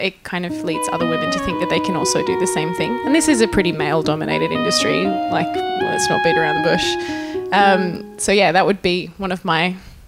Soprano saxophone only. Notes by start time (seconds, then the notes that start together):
0.74 B4
1.01 D#5
1.38 C#5
1.50 B4
2.26 A#4
4.30 B4
4.55 D#5
5.05 F5
5.56 F#5
5.81 G#5
7.60 G#5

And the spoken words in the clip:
it kind of leads other women to think that they can also do the same thing. And this is a pretty male-dominated industry. Like, well, let's not beat around the bush. Um, so yeah, that would be one of my